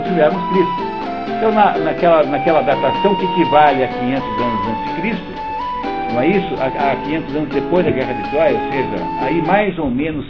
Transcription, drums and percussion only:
0.05 kick, snare
0.29 snare
0.54 cross-stick, snare
0.77 kick, snare
1.01 kick, cross-stick, snare
1.26 snare
1.51 snare
1.74 kick, snare
1.98 kick, cross-stick, snare
2.21 snare
2.46 snare
2.70 kick, snare
2.94 kick, cross-stick, snare
3.19 snare
3.43 snare
3.66 kick, cross-stick, snare
3.90 kick, snare
4.15 snare
4.38 cross-stick, snare
4.62 kick, snare
4.87 kick, cross-stick, snare
5.12 snare
5.36 snare
5.59 kick, snare
5.83 kick, cross-stick, snare
6.08 snare
6.32 snare
6.56 kick, snare
6.79 kick, cross-stick, snare
7.03 snare
7.28 snare
7.51 kick, cross-stick, snare
7.75 kick, snare
8.00 snare
8.24 cross-stick, snare
8.47 kick, snare
8.72 kick, cross-stick, snare
8.96 snare
9.20 snare
9.44 kick, snare

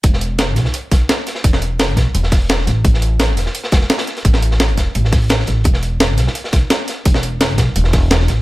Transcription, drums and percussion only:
0.03 kick, closed hi-hat
0.13 snare
0.21 closed hi-hat
0.38 snare, closed hi-hat
0.56 snare, closed hi-hat
0.65 snare
0.74 closed hi-hat
0.91 kick, snare, closed hi-hat
1.09 snare, closed hi-hat
1.27 snare, closed hi-hat
1.35 snare
1.44 kick, closed hi-hat
1.53 snare
1.62 closed hi-hat
1.79 snare, closed hi-hat
1.97 kick, snare, closed hi-hat
2.15 closed hi-hat
2.23 snare
2.32 kick, snare, closed hi-hat, open hi-hat
2.49 snare, closed hi-hat
2.58 snare
2.67 snare, closed hi-hat
2.85 kick, closed hi-hat
2.94 snare
3.02 closed hi-hat
3.19 snare, closed hi-hat
3.37 snare, closed hi-hat
3.46 snare
3.55 closed hi-hat
3.63 snare
3.72 kick, snare, closed hi-hat
3.81 snare
3.90 snare, closed hi-hat
3.98 snare, closed hi-hat
4.07 snare, closed hi-hat
4.16 snare, closed hi-hat
4.25 kick, closed hi-hat
4.33 snare
4.42 closed hi-hat
4.51 snare
4.60 snare, closed hi-hat
4.68 closed hi-hat
4.77 kick, snare, closed hi-hat
4.95 closed hi-hat
5.05 snare
5.12 kick, snare, closed hi-hat, open hi-hat
5.29 snare, closed hi-hat
5.39 snare
5.47 snare, closed hi-hat
5.64 kick, closed hi-hat
5.74 snare
5.83 closed hi-hat
6.00 snare, closed hi-hat
6.17 snare, closed hi-hat
6.27 snare
6.35 closed hi-hat
6.44 snare
6.52 kick, snare, closed hi-hat
6.70 snare, closed hi-hat
6.88 snare, closed hi-hat
7.05 kick, closed hi-hat
7.14 snare
7.23 closed hi-hat
7.41 snare, closed hi-hat
7.49 closed hi-hat
7.58 kick, snare, closed hi-hat
7.76 closed hi-hat
7.84 snare
7.93 kick, snare, closed hi-hat, open hi-hat
8.10 snare, closed hi-hat
8.20 snare
8.28 snare, closed hi-hat

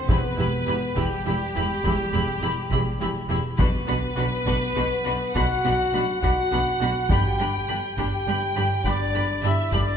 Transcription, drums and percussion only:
0.09 taiko
0.97 taiko
1.85 taiko
2.71 taiko
3.59 taiko
4.46 taiko
5.35 taiko
6.23 taiko
7.10 taiko
7.97 taiko
8.85 taiko
9.72 taiko

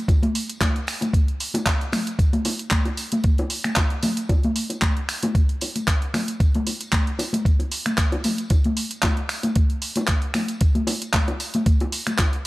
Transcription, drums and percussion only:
0.08 kick, closed hi-hat, tambourine, high bongo
0.23 closed hi-hat, high conga
0.35 open hi-hat, tambourine
0.49 closed hi-hat, tambourine
0.60 kick, clap, closed hi-hat, tambourine, high bongo, high conga
0.76 closed hi-hat
0.87 finger snap, open hi-hat, tambourine
1.01 closed hi-hat, tambourine, high bongo, high conga
1.13 kick, closed hi-hat, tambourine
1.28 closed hi-hat
1.40 open hi-hat, tambourine
1.54 closed hi-hat, tambourine, high bongo, high conga
1.66 kick, clap, closed hi-hat, tambourine
1.81 closed hi-hat
1.92 finger snap, open hi-hat, tambourine, high bongo, high conga, low conga
2.07 closed hi-hat, tambourine
2.19 kick, closed hi-hat, tambourine
2.33 closed hi-hat, high conga
2.45 open hi-hat, tambourine, high bongo
2.59 closed hi-hat, tambourine
2.71 kick, clap, closed hi-hat, tambourine, high conga
2.85 closed hi-hat, high bongo
2.97 open hi-hat, tambourine
3.12 closed hi-hat, tambourine, high conga
3.24 kick, closed hi-hat, tambourine
3.38 closed hi-hat, high bongo
3.50 open hi-hat, tambourine
3.64 finger snap, closed hi-hat, tambourine, high conga
3.76 kick, clap, closed hi-hat, tambourine, high bongo
3.90 closed hi-hat
4.03 open hi-hat, tambourine, high conga, low conga
4.17 closed hi-hat, tambourine
4.29 kick, closed hi-hat, tambourine, high bongo
4.43 closed hi-hat, high conga
4.56 open hi-hat, tambourine
4.70 closed hi-hat, tambourine, high bongo
4.82 kick, clap, closed hi-hat, tambourine, high conga
4.97 closed hi-hat
5.08 finger snap, open hi-hat, tambourine
5.22 closed hi-hat, tambourine, high bongo, high conga
5.35 kick, closed hi-hat, tambourine
5.49 closed hi-hat
5.61 open hi-hat, tambourine, high bongo
5.76 closed hi-hat, tambourine, high conga
5.88 kick, clap, closed hi-hat
6.02 closed hi-hat
6.14 finger snap, open hi-hat, tambourine, high bongo, high conga, low conga
6.28 closed hi-hat, tambourine
6.40 kick, closed hi-hat, tambourine
6.55 closed hi-hat, high conga
6.67 open hi-hat, tambourine, high bongo
6.80 closed hi-hat, tambourine
6.92 kick, clap, closed hi-hat, tambourine, high conga
7.07 closed hi-hat
7.19 open hi-hat, tambourine, high bongo
7.33 closed hi-hat, tambourine, high conga
7.45 kick, closed hi-hat, tambourine
7.59 closed hi-hat, high bongo
7.71 open hi-hat, tambourine
7.86 finger snap, closed hi-hat, tambourine, high conga
7.98 kick, clap, closed hi-hat
8.12 closed hi-hat, high bongo
8.24 open hi-hat, tambourine, high conga, low conga
8.38 closed hi-hat, tambourine
8.50 kick, closed hi-hat, tambourine, high bongo
8.64 closed hi-hat, high conga
8.77 open hi-hat, tambourine
8.91 closed hi-hat, tambourine
9.02 kick, clap, closed hi-hat, tambourine, high bongo, high conga
9.17 closed hi-hat
9.29 finger snap, open hi-hat, tambourine
9.43 closed hi-hat, tambourine, high bongo, high conga
9.56 kick, closed hi-hat, tambourine
9.70 closed hi-hat
9.82 open hi-hat, tambourine
9.96 closed hi-hat, tambourine, high bongo, high conga
10.07 kick, clap, closed hi-hat, tambourine
10.22 closed hi-hat
10.34 finger snap, open hi-hat, tambourine, high bongo, high conga, low conga
10.48 closed hi-hat, tambourine
10.61 kick, closed hi-hat, tambourine
10.75 closed hi-hat, high conga
10.87 open hi-hat, tambourine, high bongo
11.02 closed hi-hat, tambourine
11.13 kick, clap, closed hi-hat, tambourine, high conga
11.28 closed hi-hat, high bongo
11.40 open hi-hat, tambourine
11.54 closed hi-hat, tambourine, high conga
11.66 kick, closed hi-hat, tambourine
11.80 closed hi-hat, high bongo
11.92 open hi-hat, tambourine
12.07 finger snap, closed hi-hat, tambourine, high conga
12.18 kick, clap, closed hi-hat, tambourine, high bongo
12.33 closed hi-hat

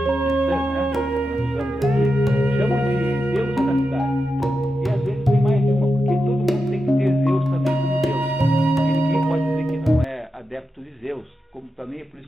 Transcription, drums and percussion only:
0.30 kendang slap
0.94 kendang high
1.16 kendang slap
1.38 kendang low
1.61 kendang slap
1.82 kendang low
2.05 kendang slap
2.27 kendang high, kendang low
3.36 kendang slap
3.58 kendang high
3.78 kendang slap
4.43 kendang high, kendang low
4.64 kendang slap
4.85 kendang high, kendang low
5.06 kendang slap
5.26 kendang low
5.48 kendang slap
6.48 kendang high
6.67 kendang slap
7.07 kendang slap
7.46 kendang slap
7.66 kendang high
8.04 kendang high, kendang low
8.23 kendang slap
8.40 kendang low
8.59 kendang slap
8.77 kendang high, kendang low
8.95 kendang slap
9.32 kendang slap
9.69 kendang slap
9.86 kendang low

